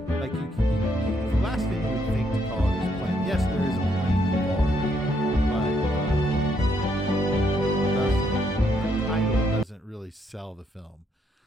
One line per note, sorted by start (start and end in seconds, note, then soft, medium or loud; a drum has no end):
0.00 0.55 D4 soft
0.00 0.60 D5 soft
0.08 0.16 E2 soft
0.08 0.24 E2 medium
0.08 0.23 E3 medium
0.08 0.32 D4 soft
0.08 0.32 G#4 soft
0.33 0.41 E2 soft
0.33 0.49 E3 soft
0.33 0.48 B3 medium
0.33 0.41 B3 soft
0.33 0.41 E4 soft
0.57 2.54 A1 medium
0.57 2.54 A2 soft
0.57 0.73 A2 medium
0.57 4.54 A3 medium
0.57 0.82 A3 soft
0.57 0.73 A3 medium
0.57 2.55 C4 medium
0.57 0.81 A4 soft
0.57 0.81 C5 soft
0.57 taiko medium
0.57 sub drop medium
0.83 0.98 A3 medium
0.83 1.08 C4 soft
0.83 2.30 D4 soft
0.83 0.98 E4 medium
0.83 1.08 C5 soft
0.83 2.30 D5 medium
0.83 1.08 E5 soft
1.06 1.23 A3 medium
1.06 1.34 A3 soft
1.06 1.23 E4 medium
1.06 1.32 A4 soft
1.06 1.33 C5 soft
1.32 1.48 A2 medium
1.32 1.48 A3 medium
1.32 1.58 C4 soft
1.32 1.58 C5 soft
1.32 1.58 E5 soft
1.32 taiko medium
1.57 1.81 A3 soft
1.57 1.73 A3 medium
1.57 1.82 A4 soft
1.57 1.81 C5 soft
1.83 1.98 A2 medium
1.83 2.08 C4 soft
1.83 1.99 C4 soft
1.83 2.08 C5 soft
1.83 2.08 E5 soft
2.08 2.23 A2 medium
2.08 2.23 A3 medium
2.08 2.33 A3 soft
2.08 2.33 A4 soft
2.08 2.33 C5 soft
2.08 taiko medium
2.33 2.48 A2 soft
2.33 2.48 C4 medium
2.33 2.59 C4 soft
2.33 2.58 C5 soft
2.33 2.58 E5 soft
2.57 4.54 F#1 medium
2.57 4.54 F#2 medium
2.57 2.73 F#2 medium
2.57 2.74 F#3 medium
2.57 2.82 A3 soft
2.57 4.54 C#4 medium
2.57 2.81 A4 soft
2.57 2.81 A5 soft
2.57 taiko medium
2.82 2.98 F#3 soft
2.82 3.09 C#4 soft
2.82 2.99 C#4 medium
2.82 3.08 F#4 soft
2.82 3.08 F#5 soft
3.07 3.23 F#3 medium
3.07 3.33 A3 soft
3.07 3.24 C#4 medium
3.07 3.33 A4 soft
3.07 3.33 A5 soft
3.31 3.48 F#2 medium
3.31 3.49 F#3 medium
3.31 3.58 C#4 soft
3.31 3.57 F#4 soft
3.31 3.58 F#5 soft
3.31 taiko medium
3.57 3.73 F#3 medium
3.57 3.81 A3 soft
3.57 3.81 A4 soft
3.57 3.82 A5 soft
3.81 3.98 F#2 medium
3.81 3.99 A3 soft
3.81 4.08 C#4 soft
3.81 4.07 F#4 soft
3.81 4.08 F#5 soft
4.07 4.23 F#2 medium
4.07 4.24 F#3 medium
4.07 4.33 A3 medium
4.07 4.33 A4 soft
4.07 4.34 A5 soft
4.07 taiko medium
4.33 4.49 F#2 medium
4.33 4.49 A3 medium
4.33 4.58 C#4 soft
4.33 4.58 F#4 soft
4.33 5.79 C#5 medium
4.33 4.59 F#5 soft
4.57 6.54 D2 medium
4.57 4.74 D2 medium
4.57 4.73 D3 medium
4.57 6.54 A3 medium
4.57 4.81 F#4 soft
4.57 6.54 F#4 medium
4.57 4.82 A4 medium
4.57 4.82 A5 soft
4.57 taiko medium
4.83 4.98 D3 medium
4.83 4.98 A3 medium
4.83 5.08 D4 medium
4.83 5.08 F#4 soft
4.83 5.08 F#5 soft
5.08 5.23 D3 medium
5.08 5.23 A3 medium
5.08 5.33 F#4 medium
5.08 5.33 A4 medium
5.08 5.34 A5 soft
5.32 5.48 D2 medium
5.32 5.48 D3 medium
5.32 5.58 D4 soft
5.32 5.58 F#4 medium
5.32 5.58 F#5 medium
5.32 taiko medium
5.58 5.73 D3 medium
5.58 5.82 F#4 medium
5.58 5.82 A4 medium
5.58 5.82 A5 medium
5.83 5.98 D2 medium
5.83 5.99 F#3 medium
5.83 6.08 D4 soft
5.83 6.08 F#4 medium
5.83 7.29 B4 medium
5.83 6.09 F#5 soft
6.08 6.23 D2 medium
6.08 6.23 D3 medium
6.08 6.34 F#4 medium
6.08 6.34 A4 medium
6.08 6.33 A5 medium
6.08 taiko medium
6.33 6.48 D2 medium
6.33 6.49 F#3 medium
6.33 6.59 D4 medium
6.33 6.59 F#4 soft
6.33 6.58 F#5 medium
6.57 8.54 G1 medium
6.57 6.73 G2 medium
6.57 8.54 G2 medium
6.57 6.74 G3 medium
6.57 8.40 B3 medium
6.57 6.82 B3 medium
6.57 8.40 G4 medium
6.57 6.82 B4 medium
6.57 6.81 B5 medium
6.57 taiko medium
6.83 6.98 G3 medium
6.83 7.09 D4 medium
6.83 6.99 D4 medium
6.83 7.09 D5 medium
6.83 7.08 G5 soft
7.07 7.23 G3 medium
7.07 7.34 B3 medium
7.07 8.54 D4 soft
7.07 7.24 D4 medium
7.07 7.34 B4 medium
7.07 8.54 D5 medium
7.07 7.33 B5 medium
7.33 7.48 G2 medium
7.33 7.48 G3 medium
7.33 7.59 D4 medium
7.33 7.59 D5 medium
7.33 7.59 G5 medium
7.33 taiko medium
7.58 7.73 G3 medium
7.58 7.82 B3 medium
7.58 7.82 B4 medium
7.58 7.83 B5 medium
7.83 7.98 G2 medium
7.83 7.98 B3 medium
7.83 8.09 D4 medium
7.83 8.09 D5 medium
7.83 8.09 G5 medium
8.08 8.24 G2 medium
8.08 8.23 G3 medium
8.08 8.34 B3 medium
8.08 8.34 B4 medium
8.08 8.34 B5 medium
8.08 taiko medium
8.33 8.48 G2 medium
8.33 8.49 B3 medium
8.33 8.59 D4 medium
8.33 8.58 D5 medium
8.33 8.59 G5 medium
8.57 9.63 A1 medium
8.57 9.63 A2 medium
8.57 8.73 A2 medium
8.57 8.73 A3 medium
8.57 8.82 A3 medium
8.57 9.63 C4 medium
8.57 9.63 E4 medium
8.57 8.82 A4 medium
8.57 8.82 C5 medium
8.57 taiko medium
8.83 8.99 A3 medium
8.83 9.10 C4 medium
8.83 8.98 E4 medium
8.83 9.09 C5 medium
8.83 9.09 E5 medium
9.08 9.23 A3 medium
9.08 9.34 A3 medium
9.08 9.23 E4 medium
9.08 9.33 A4 medium
9.08 9.34 C5 medium
9.34 9.49 A2 medium
9.34 9.49 A3 medium
9.34 9.59 C4 medium
9.34 9.59 C5 medium
9.34 9.59 E5 medium
9.34 taiko medium
9.59 9.63 A3 medium
9.59 9.63 C5 medium